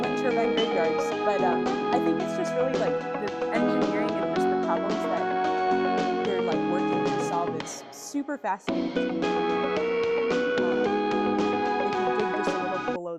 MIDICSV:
0, 0, Header, 1, 8, 480
1, 0, Start_track
1, 0, Tempo, 540541
1, 31, Time_signature, 4, 2, 24, 8
1, 11509, End_track
2, 0, Start_track
2, 0, Title_t, "Analog synth pad"
2, 0, Program_c, 0, 89
2, 0, Note_on_c, 0, 80, 72
2, 35, Note_on_c, 0, 75, 69
2, 35, Note_on_c, 0, 87, 85
2, 36, Note_on_c, 0, 59, 74
2, 1696, Note_off_c, 0, 75, 0
2, 1696, Note_off_c, 0, 87, 0
2, 1710, Note_on_c, 0, 71, 72
2, 1711, Note_on_c, 0, 88, 87
2, 3835, Note_off_c, 0, 80, 0
2, 3838, Note_off_c, 0, 59, 0
2, 3849, Note_off_c, 0, 71, 0
2, 3849, Note_off_c, 0, 88, 0
2, 3864, Note_on_c, 0, 70, 77
2, 3866, Note_on_c, 0, 78, 70
2, 3866, Note_on_c, 0, 85, 83
2, 3868, Note_on_c, 0, 73, 71
2, 5768, Note_off_c, 0, 70, 0
2, 5770, Note_off_c, 0, 78, 0
2, 5771, Note_off_c, 0, 73, 0
2, 5787, Note_on_c, 0, 68, 70
2, 5788, Note_on_c, 0, 75, 68
2, 5789, Note_on_c, 0, 73, 62
2, 6720, Note_off_c, 0, 85, 0
2, 6740, Note_off_c, 0, 68, 0
2, 6740, Note_off_c, 0, 73, 0
2, 6740, Note_off_c, 0, 75, 0
2, 7712, Note_on_c, 0, 78, 71
2, 7712, Note_on_c, 0, 85, 88
2, 7714, Note_on_c, 0, 59, 76
2, 7715, Note_on_c, 0, 76, 69
2, 9375, Note_off_c, 0, 85, 0
2, 9376, Note_off_c, 0, 59, 0
2, 9376, Note_off_c, 0, 76, 0
2, 9389, Note_on_c, 0, 71, 79
2, 9389, Note_on_c, 0, 80, 74
2, 9390, Note_on_c, 0, 87, 91
2, 11509, Note_off_c, 0, 71, 0
2, 11509, Note_off_c, 0, 78, 0
2, 11509, Note_off_c, 0, 80, 0
2, 11509, Note_off_c, 0, 87, 0
2, 11509, End_track
3, 0, Start_track
3, 0, Title_t, "Alto saxophone"
3, 0, Program_c, 1, 65
3, 33, Note_on_c, 1, 68, 98
3, 255, Note_off_c, 1, 68, 0
3, 275, Note_on_c, 1, 70, 94
3, 496, Note_off_c, 1, 70, 0
3, 510, Note_on_c, 1, 70, 96
3, 996, Note_on_c, 1, 68, 94
3, 1009, Note_off_c, 1, 70, 0
3, 1469, Note_off_c, 1, 68, 0
3, 1474, Note_on_c, 1, 68, 89
3, 1953, Note_on_c, 1, 64, 83
3, 1967, Note_off_c, 1, 68, 0
3, 2432, Note_off_c, 1, 64, 0
3, 3156, Note_on_c, 1, 63, 90
3, 3637, Note_on_c, 1, 64, 79
3, 3650, Note_off_c, 1, 63, 0
3, 3868, Note_off_c, 1, 64, 0
3, 3874, Note_on_c, 1, 66, 96
3, 4122, Note_on_c, 1, 64, 84
3, 4135, Note_off_c, 1, 66, 0
3, 4602, Note_on_c, 1, 66, 101
3, 4615, Note_off_c, 1, 64, 0
3, 5559, Note_on_c, 1, 70, 95
3, 5572, Note_off_c, 1, 66, 0
3, 5797, Note_on_c, 1, 68, 94
3, 5811, Note_off_c, 1, 70, 0
3, 6754, Note_off_c, 1, 68, 0
3, 7959, Note_on_c, 1, 71, 93
3, 8065, Note_off_c, 1, 71, 0
3, 8198, Note_on_c, 1, 68, 102
3, 8675, Note_on_c, 1, 70, 105
3, 8689, Note_off_c, 1, 68, 0
3, 9161, Note_on_c, 1, 71, 107
3, 9175, Note_off_c, 1, 70, 0
3, 9639, Note_on_c, 1, 68, 99
3, 9653, Note_off_c, 1, 71, 0
3, 10115, Note_off_c, 1, 68, 0
3, 10122, Note_on_c, 1, 68, 90
3, 10603, Note_on_c, 1, 66, 82
3, 10617, Note_off_c, 1, 68, 0
3, 11317, Note_off_c, 1, 66, 0
3, 11509, End_track
4, 0, Start_track
4, 0, Title_t, "Clean electric guitar"
4, 0, Program_c, 2, 27
4, 33, Note_on_c, 2, 56, 78
4, 117, Note_off_c, 2, 56, 0
4, 394, Note_on_c, 2, 59, 72
4, 478, Note_off_c, 2, 59, 0
4, 633, Note_on_c, 2, 59, 65
4, 717, Note_off_c, 2, 59, 0
4, 874, Note_on_c, 2, 61, 70
4, 958, Note_off_c, 2, 61, 0
4, 993, Note_on_c, 2, 63, 82
4, 1077, Note_off_c, 2, 63, 0
4, 1355, Note_on_c, 2, 61, 66
4, 1439, Note_off_c, 2, 61, 0
4, 1475, Note_on_c, 2, 59, 76
4, 1559, Note_off_c, 2, 59, 0
4, 1831, Note_on_c, 2, 59, 63
4, 1916, Note_off_c, 2, 59, 0
4, 1952, Note_on_c, 2, 56, 81
4, 2037, Note_off_c, 2, 56, 0
4, 2315, Note_on_c, 2, 59, 68
4, 2398, Note_off_c, 2, 59, 0
4, 2550, Note_on_c, 2, 59, 74
4, 2635, Note_off_c, 2, 59, 0
4, 2793, Note_on_c, 2, 61, 74
4, 2877, Note_off_c, 2, 61, 0
4, 3035, Note_on_c, 2, 59, 79
4, 3119, Note_off_c, 2, 59, 0
4, 3274, Note_on_c, 2, 63, 68
4, 3358, Note_off_c, 2, 63, 0
4, 3394, Note_on_c, 2, 61, 77
4, 3478, Note_off_c, 2, 61, 0
4, 3754, Note_on_c, 2, 59, 72
4, 3838, Note_off_c, 2, 59, 0
4, 3875, Note_on_c, 2, 54, 81
4, 3959, Note_off_c, 2, 54, 0
4, 4233, Note_on_c, 2, 58, 73
4, 4318, Note_off_c, 2, 58, 0
4, 4476, Note_on_c, 2, 58, 67
4, 4560, Note_off_c, 2, 58, 0
4, 4714, Note_on_c, 2, 61, 69
4, 4798, Note_off_c, 2, 61, 0
4, 4836, Note_on_c, 2, 63, 78
4, 4920, Note_off_c, 2, 63, 0
4, 5194, Note_on_c, 2, 61, 66
4, 5278, Note_off_c, 2, 61, 0
4, 5313, Note_on_c, 2, 58, 80
4, 5397, Note_off_c, 2, 58, 0
4, 5673, Note_on_c, 2, 58, 61
4, 5757, Note_off_c, 2, 58, 0
4, 5793, Note_on_c, 2, 61, 77
4, 5878, Note_off_c, 2, 61, 0
4, 6152, Note_on_c, 2, 59, 69
4, 6237, Note_off_c, 2, 59, 0
4, 6393, Note_on_c, 2, 59, 68
4, 6477, Note_off_c, 2, 59, 0
4, 6636, Note_on_c, 2, 56, 75
4, 6720, Note_off_c, 2, 56, 0
4, 7712, Note_on_c, 2, 54, 79
4, 7797, Note_off_c, 2, 54, 0
4, 8075, Note_on_c, 2, 59, 73
4, 8159, Note_off_c, 2, 59, 0
4, 8316, Note_on_c, 2, 59, 67
4, 8399, Note_off_c, 2, 59, 0
4, 8556, Note_on_c, 2, 61, 73
4, 8640, Note_off_c, 2, 61, 0
4, 8673, Note_on_c, 2, 63, 87
4, 8757, Note_off_c, 2, 63, 0
4, 9037, Note_on_c, 2, 61, 70
4, 9120, Note_off_c, 2, 61, 0
4, 9159, Note_on_c, 2, 59, 85
4, 9241, Note_off_c, 2, 59, 0
4, 9517, Note_on_c, 2, 59, 62
4, 9600, Note_off_c, 2, 59, 0
4, 9639, Note_on_c, 2, 56, 89
4, 9721, Note_off_c, 2, 56, 0
4, 10000, Note_on_c, 2, 59, 69
4, 10082, Note_off_c, 2, 59, 0
4, 10237, Note_on_c, 2, 59, 77
4, 10320, Note_off_c, 2, 59, 0
4, 10478, Note_on_c, 2, 61, 78
4, 10561, Note_off_c, 2, 61, 0
4, 10717, Note_on_c, 2, 59, 77
4, 10800, Note_off_c, 2, 59, 0
4, 10956, Note_on_c, 2, 63, 74
4, 11039, Note_off_c, 2, 63, 0
4, 11076, Note_on_c, 2, 61, 79
4, 11159, Note_off_c, 2, 61, 0
4, 11435, Note_on_c, 2, 59, 75
4, 11509, Note_off_c, 2, 59, 0
4, 11509, End_track
5, 0, Start_track
5, 0, Title_t, "FM electric piano"
5, 0, Program_c, 3, 5
5, 0, Control_c, 3, 64, 127
5, 25, Note_on_c, 3, 51, 73
5, 30, Note_on_c, 3, 56, 64
5, 33, Note_on_c, 3, 59, 68
5, 35, Note_on_c, 3, 63, 77
5, 44, Control_c, 3, 64, 0
5, 200, Control_c, 3, 64, 127
5, 643, Note_off_c, 3, 51, 0
5, 646, Note_off_c, 3, 56, 0
5, 647, Note_off_c, 3, 59, 0
5, 648, Note_off_c, 3, 63, 0
5, 1227, Note_on_c, 3, 51, 70
5, 1231, Note_on_c, 3, 56, 61
5, 1234, Note_on_c, 3, 59, 64
5, 1236, Note_on_c, 3, 66, 75
5, 1690, Note_off_c, 3, 51, 0
5, 1692, Note_off_c, 3, 56, 0
5, 1694, Note_off_c, 3, 59, 0
5, 1695, Note_off_c, 3, 66, 0
5, 1704, Note_on_c, 3, 52, 74
5, 1708, Note_on_c, 3, 56, 63
5, 1712, Note_on_c, 3, 59, 62
5, 1715, Note_on_c, 3, 64, 81
5, 1724, Control_c, 3, 64, 0
5, 1868, Control_c, 3, 64, 127
5, 2476, Note_off_c, 3, 52, 0
5, 2478, Note_off_c, 3, 56, 0
5, 2480, Note_off_c, 3, 59, 0
5, 2481, Note_off_c, 3, 64, 0
5, 3150, Note_on_c, 3, 52, 68
5, 3154, Note_on_c, 3, 56, 62
5, 3156, Note_on_c, 3, 59, 62
5, 3159, Note_on_c, 3, 63, 61
5, 3213, Note_off_c, 3, 63, 0
5, 3216, Note_on_c, 3, 68, 75
5, 3612, Note_off_c, 3, 52, 0
5, 3614, Note_off_c, 3, 56, 0
5, 3615, Note_off_c, 3, 59, 0
5, 3645, Note_off_c, 3, 68, 0
5, 3867, Note_on_c, 3, 54, 73
5, 3872, Note_on_c, 3, 58, 69
5, 3875, Note_on_c, 3, 61, 69
5, 3879, Note_on_c, 3, 66, 83
5, 3882, Control_c, 3, 64, 0
5, 4026, Control_c, 3, 64, 127
5, 4484, Note_off_c, 3, 54, 0
5, 4487, Note_off_c, 3, 58, 0
5, 4488, Note_off_c, 3, 61, 0
5, 4490, Note_off_c, 3, 66, 0
5, 5067, Note_on_c, 3, 54, 69
5, 5069, Note_on_c, 3, 58, 61
5, 5072, Note_on_c, 3, 61, 64
5, 5076, Note_on_c, 3, 66, 78
5, 5530, Note_off_c, 3, 54, 0
5, 5531, Note_off_c, 3, 58, 0
5, 5533, Note_off_c, 3, 61, 0
5, 5535, Note_off_c, 3, 66, 0
5, 5781, Note_on_c, 3, 52, 71
5, 5785, Note_on_c, 3, 56, 69
5, 5789, Note_on_c, 3, 61, 67
5, 5792, Note_on_c, 3, 63, 77
5, 5802, Control_c, 3, 64, 0
5, 5970, Control_c, 3, 64, 127
5, 6401, Note_off_c, 3, 52, 0
5, 6403, Note_off_c, 3, 56, 0
5, 6405, Note_off_c, 3, 61, 0
5, 6406, Note_off_c, 3, 63, 0
5, 6764, Control_c, 3, 64, 0
5, 7705, Note_on_c, 3, 54, 83
5, 7709, Note_on_c, 3, 59, 79
5, 7713, Note_on_c, 3, 61, 83
5, 7716, Note_on_c, 3, 64, 101
5, 7862, Note_off_c, 3, 54, 0
5, 7864, Note_off_c, 3, 59, 0
5, 7866, Note_off_c, 3, 61, 0
5, 7867, Note_off_c, 3, 64, 0
5, 7872, Control_c, 3, 64, 127
5, 7945, Note_on_c, 3, 54, 68
5, 7950, Note_on_c, 3, 59, 62
5, 7951, Note_on_c, 3, 61, 61
5, 7956, Note_on_c, 3, 64, 75
5, 8563, Note_off_c, 3, 54, 0
5, 8566, Note_off_c, 3, 59, 0
5, 8566, Note_off_c, 3, 61, 0
5, 8569, Note_off_c, 3, 64, 0
5, 9385, Note_on_c, 3, 56, 72
5, 9388, Note_on_c, 3, 59, 65
5, 9393, Note_on_c, 3, 63, 67
5, 9397, Note_on_c, 3, 66, 81
5, 9404, Control_c, 3, 64, 0
5, 9538, Control_c, 3, 64, 127
5, 9772, Note_off_c, 3, 56, 0
5, 9774, Note_off_c, 3, 59, 0
5, 9776, Note_off_c, 3, 63, 0
5, 9778, Note_off_c, 3, 66, 0
5, 9870, Note_on_c, 3, 56, 71
5, 9873, Note_on_c, 3, 59, 65
5, 9875, Note_on_c, 3, 63, 60
5, 9880, Note_on_c, 3, 66, 74
5, 10485, Note_off_c, 3, 56, 0
5, 10487, Note_off_c, 3, 59, 0
5, 10488, Note_off_c, 3, 63, 0
5, 10491, Note_off_c, 3, 66, 0
5, 11509, End_track
6, 0, Start_track
6, 0, Title_t, "FM bass"
6, 0, Program_c, 4, 39
6, 32, Note_on_c, 4, 32, 110
6, 212, Note_off_c, 4, 32, 0
6, 393, Note_on_c, 4, 32, 90
6, 482, Note_off_c, 4, 32, 0
6, 750, Note_on_c, 4, 35, 90
6, 930, Note_off_c, 4, 35, 0
6, 990, Note_on_c, 4, 32, 87
6, 1171, Note_off_c, 4, 32, 0
6, 1230, Note_on_c, 4, 30, 93
6, 1411, Note_off_c, 4, 30, 0
6, 1711, Note_on_c, 4, 28, 98
6, 1891, Note_off_c, 4, 28, 0
6, 1954, Note_on_c, 4, 28, 103
6, 2133, Note_off_c, 4, 28, 0
6, 2312, Note_on_c, 4, 40, 91
6, 2402, Note_off_c, 4, 40, 0
6, 2430, Note_on_c, 4, 40, 111
6, 2611, Note_off_c, 4, 40, 0
6, 2792, Note_on_c, 4, 28, 83
6, 2882, Note_off_c, 4, 28, 0
6, 2911, Note_on_c, 4, 30, 91
6, 3091, Note_off_c, 4, 30, 0
6, 3512, Note_on_c, 4, 28, 86
6, 3601, Note_off_c, 4, 28, 0
6, 3629, Note_on_c, 4, 28, 91
6, 3720, Note_off_c, 4, 28, 0
6, 3750, Note_on_c, 4, 29, 92
6, 3840, Note_off_c, 4, 29, 0
6, 3872, Note_on_c, 4, 30, 107
6, 4052, Note_off_c, 4, 30, 0
6, 4226, Note_on_c, 4, 30, 92
6, 4318, Note_off_c, 4, 30, 0
6, 4587, Note_on_c, 4, 34, 93
6, 4768, Note_off_c, 4, 34, 0
6, 4827, Note_on_c, 4, 32, 88
6, 5070, Note_on_c, 4, 30, 93
6, 5083, Note_off_c, 4, 32, 0
6, 5250, Note_off_c, 4, 30, 0
6, 5548, Note_on_c, 4, 36, 86
6, 5730, Note_off_c, 4, 36, 0
6, 5791, Note_on_c, 4, 37, 111
6, 5971, Note_off_c, 4, 37, 0
6, 6149, Note_on_c, 4, 49, 93
6, 6240, Note_off_c, 4, 49, 0
6, 6272, Note_on_c, 4, 49, 92
6, 6452, Note_off_c, 4, 49, 0
6, 6634, Note_on_c, 4, 47, 91
6, 6723, Note_off_c, 4, 47, 0
6, 7712, Note_on_c, 4, 30, 108
6, 7892, Note_off_c, 4, 30, 0
6, 8074, Note_on_c, 4, 30, 93
6, 8163, Note_off_c, 4, 30, 0
6, 8433, Note_on_c, 4, 32, 86
6, 8613, Note_off_c, 4, 32, 0
6, 8672, Note_on_c, 4, 30, 92
6, 8852, Note_off_c, 4, 30, 0
6, 8908, Note_on_c, 4, 28, 92
6, 9089, Note_off_c, 4, 28, 0
6, 9391, Note_on_c, 4, 32, 96
6, 9571, Note_off_c, 4, 32, 0
6, 9635, Note_on_c, 4, 32, 109
6, 9813, Note_off_c, 4, 32, 0
6, 9989, Note_on_c, 4, 44, 95
6, 10080, Note_off_c, 4, 44, 0
6, 10113, Note_on_c, 4, 44, 102
6, 10292, Note_off_c, 4, 44, 0
6, 10470, Note_on_c, 4, 32, 93
6, 10561, Note_off_c, 4, 32, 0
6, 10592, Note_on_c, 4, 35, 87
6, 10772, Note_off_c, 4, 35, 0
6, 11194, Note_on_c, 4, 32, 99
6, 11283, Note_off_c, 4, 32, 0
6, 11313, Note_on_c, 4, 37, 84
6, 11402, Note_off_c, 4, 37, 0
6, 11435, Note_on_c, 4, 38, 93
6, 11509, Note_off_c, 4, 38, 0
6, 11509, End_track
7, 0, Start_track
7, 0, Title_t, "Muted clean electric guitar strokes"
7, 273, Note_on_c, 9, 29, 41
7, 362, Note_off_c, 9, 29, 0
7, 756, Note_on_c, 9, 29, 41
7, 845, Note_off_c, 9, 29, 0
7, 1116, Note_on_c, 9, 29, 40
7, 1205, Note_off_c, 9, 29, 0
7, 1712, Note_on_c, 9, 29, 43
7, 1800, Note_off_c, 9, 29, 0
7, 2194, Note_on_c, 9, 29, 46
7, 2283, Note_off_c, 9, 29, 0
7, 2671, Note_on_c, 9, 29, 42
7, 2760, Note_off_c, 9, 29, 0
7, 3155, Note_on_c, 9, 29, 43
7, 3244, Note_off_c, 9, 29, 0
7, 3517, Note_on_c, 9, 29, 41
7, 3606, Note_off_c, 9, 29, 0
7, 4112, Note_on_c, 9, 29, 43
7, 4201, Note_off_c, 9, 29, 0
7, 4595, Note_on_c, 9, 29, 43
7, 4684, Note_off_c, 9, 29, 0
7, 4953, Note_on_c, 9, 29, 44
7, 5042, Note_off_c, 9, 29, 0
7, 5554, Note_on_c, 9, 29, 39
7, 5643, Note_off_c, 9, 29, 0
7, 6033, Note_on_c, 9, 29, 43
7, 6122, Note_off_c, 9, 29, 0
7, 6516, Note_on_c, 9, 29, 41
7, 6604, Note_off_c, 9, 29, 0
7, 7953, Note_on_c, 9, 29, 44
7, 8042, Note_off_c, 9, 29, 0
7, 8436, Note_on_c, 9, 29, 45
7, 8525, Note_off_c, 9, 29, 0
7, 8799, Note_on_c, 9, 29, 40
7, 8888, Note_off_c, 9, 29, 0
7, 9400, Note_on_c, 9, 29, 44
7, 9489, Note_off_c, 9, 29, 0
7, 9879, Note_on_c, 9, 29, 47
7, 9968, Note_off_c, 9, 29, 0
7, 10358, Note_on_c, 9, 29, 44
7, 10447, Note_off_c, 9, 29, 0
7, 10836, Note_on_c, 9, 29, 43
7, 10925, Note_off_c, 9, 29, 0
7, 11195, Note_on_c, 9, 29, 44
7, 11284, Note_off_c, 9, 29, 0
7, 11509, End_track
8, 0, Start_track
8, 0, Title_t, "Drums"
8, 30, Note_on_c, 9, 42, 82
8, 31, Note_on_c, 9, 36, 94
8, 118, Note_off_c, 9, 42, 0
8, 120, Note_off_c, 9, 36, 0
8, 269, Note_on_c, 9, 42, 60
8, 358, Note_off_c, 9, 42, 0
8, 509, Note_on_c, 9, 38, 105
8, 510, Note_on_c, 9, 42, 74
8, 597, Note_off_c, 9, 38, 0
8, 599, Note_off_c, 9, 42, 0
8, 750, Note_on_c, 9, 42, 71
8, 839, Note_off_c, 9, 42, 0
8, 990, Note_on_c, 9, 42, 86
8, 1079, Note_off_c, 9, 42, 0
8, 1231, Note_on_c, 9, 42, 64
8, 1320, Note_off_c, 9, 42, 0
8, 1472, Note_on_c, 9, 42, 86
8, 1473, Note_on_c, 9, 38, 103
8, 1561, Note_off_c, 9, 42, 0
8, 1562, Note_off_c, 9, 38, 0
8, 1711, Note_on_c, 9, 36, 96
8, 1713, Note_on_c, 9, 42, 70
8, 1800, Note_off_c, 9, 36, 0
8, 1802, Note_off_c, 9, 42, 0
8, 1952, Note_on_c, 9, 42, 81
8, 2041, Note_off_c, 9, 42, 0
8, 2189, Note_on_c, 9, 42, 63
8, 2278, Note_off_c, 9, 42, 0
8, 2433, Note_on_c, 9, 38, 106
8, 2434, Note_on_c, 9, 42, 72
8, 2522, Note_off_c, 9, 38, 0
8, 2523, Note_off_c, 9, 42, 0
8, 2671, Note_on_c, 9, 42, 67
8, 2760, Note_off_c, 9, 42, 0
8, 2911, Note_on_c, 9, 36, 82
8, 2914, Note_on_c, 9, 42, 86
8, 2999, Note_off_c, 9, 36, 0
8, 3002, Note_off_c, 9, 42, 0
8, 3033, Note_on_c, 9, 42, 52
8, 3122, Note_off_c, 9, 42, 0
8, 3153, Note_on_c, 9, 42, 67
8, 3241, Note_off_c, 9, 42, 0
8, 3389, Note_on_c, 9, 38, 108
8, 3389, Note_on_c, 9, 42, 84
8, 3477, Note_off_c, 9, 42, 0
8, 3478, Note_off_c, 9, 38, 0
8, 3630, Note_on_c, 9, 36, 92
8, 3632, Note_on_c, 9, 42, 73
8, 3719, Note_off_c, 9, 36, 0
8, 3721, Note_off_c, 9, 42, 0
8, 3871, Note_on_c, 9, 42, 77
8, 3872, Note_on_c, 9, 36, 101
8, 3959, Note_off_c, 9, 42, 0
8, 3961, Note_off_c, 9, 36, 0
8, 4110, Note_on_c, 9, 42, 65
8, 4199, Note_off_c, 9, 42, 0
8, 4348, Note_on_c, 9, 38, 107
8, 4350, Note_on_c, 9, 42, 73
8, 4437, Note_off_c, 9, 38, 0
8, 4438, Note_off_c, 9, 42, 0
8, 4590, Note_on_c, 9, 42, 69
8, 4679, Note_off_c, 9, 42, 0
8, 4833, Note_on_c, 9, 42, 87
8, 4922, Note_off_c, 9, 42, 0
8, 4950, Note_on_c, 9, 42, 49
8, 5039, Note_off_c, 9, 42, 0
8, 5071, Note_on_c, 9, 42, 69
8, 5160, Note_off_c, 9, 42, 0
8, 5307, Note_on_c, 9, 42, 86
8, 5308, Note_on_c, 9, 38, 110
8, 5396, Note_off_c, 9, 42, 0
8, 5397, Note_off_c, 9, 38, 0
8, 5549, Note_on_c, 9, 36, 91
8, 5550, Note_on_c, 9, 42, 68
8, 5638, Note_off_c, 9, 36, 0
8, 5639, Note_off_c, 9, 42, 0
8, 5791, Note_on_c, 9, 36, 98
8, 5791, Note_on_c, 9, 42, 81
8, 5880, Note_off_c, 9, 36, 0
8, 5880, Note_off_c, 9, 42, 0
8, 6025, Note_on_c, 9, 42, 61
8, 6114, Note_off_c, 9, 42, 0
8, 6149, Note_on_c, 9, 42, 49
8, 6237, Note_off_c, 9, 42, 0
8, 6265, Note_on_c, 9, 38, 110
8, 6266, Note_on_c, 9, 42, 72
8, 6354, Note_off_c, 9, 38, 0
8, 6355, Note_off_c, 9, 42, 0
8, 6504, Note_on_c, 9, 42, 75
8, 6592, Note_off_c, 9, 42, 0
8, 6748, Note_on_c, 9, 49, 81
8, 6750, Note_on_c, 9, 36, 100
8, 6837, Note_off_c, 9, 49, 0
8, 6839, Note_off_c, 9, 36, 0
8, 7712, Note_on_c, 9, 36, 103
8, 7712, Note_on_c, 9, 49, 90
8, 7801, Note_off_c, 9, 36, 0
8, 7801, Note_off_c, 9, 49, 0
8, 7951, Note_on_c, 9, 42, 59
8, 8040, Note_off_c, 9, 42, 0
8, 8189, Note_on_c, 9, 38, 110
8, 8190, Note_on_c, 9, 42, 76
8, 8278, Note_off_c, 9, 38, 0
8, 8279, Note_off_c, 9, 42, 0
8, 8430, Note_on_c, 9, 42, 70
8, 8519, Note_off_c, 9, 42, 0
8, 8671, Note_on_c, 9, 36, 84
8, 8671, Note_on_c, 9, 42, 87
8, 8759, Note_off_c, 9, 42, 0
8, 8760, Note_off_c, 9, 36, 0
8, 8910, Note_on_c, 9, 36, 86
8, 8910, Note_on_c, 9, 42, 71
8, 8999, Note_off_c, 9, 36, 0
8, 8999, Note_off_c, 9, 42, 0
8, 9150, Note_on_c, 9, 38, 104
8, 9150, Note_on_c, 9, 42, 85
8, 9238, Note_off_c, 9, 42, 0
8, 9239, Note_off_c, 9, 38, 0
8, 9392, Note_on_c, 9, 36, 106
8, 9392, Note_on_c, 9, 46, 73
8, 9480, Note_off_c, 9, 36, 0
8, 9481, Note_off_c, 9, 46, 0
8, 9629, Note_on_c, 9, 42, 85
8, 9717, Note_off_c, 9, 42, 0
8, 9867, Note_on_c, 9, 42, 65
8, 9869, Note_on_c, 9, 36, 92
8, 9956, Note_off_c, 9, 42, 0
8, 9958, Note_off_c, 9, 36, 0
8, 10110, Note_on_c, 9, 38, 115
8, 10112, Note_on_c, 9, 42, 73
8, 10199, Note_off_c, 9, 38, 0
8, 10200, Note_off_c, 9, 42, 0
8, 10350, Note_on_c, 9, 42, 72
8, 10438, Note_off_c, 9, 42, 0
8, 10591, Note_on_c, 9, 36, 85
8, 10593, Note_on_c, 9, 42, 90
8, 10680, Note_off_c, 9, 36, 0
8, 10681, Note_off_c, 9, 42, 0
8, 10830, Note_on_c, 9, 36, 92
8, 10832, Note_on_c, 9, 42, 67
8, 10918, Note_off_c, 9, 36, 0
8, 10921, Note_off_c, 9, 42, 0
8, 11073, Note_on_c, 9, 38, 108
8, 11073, Note_on_c, 9, 42, 85
8, 11161, Note_off_c, 9, 42, 0
8, 11162, Note_off_c, 9, 38, 0
8, 11316, Note_on_c, 9, 46, 75
8, 11404, Note_off_c, 9, 46, 0
8, 11509, End_track
0, 0, End_of_file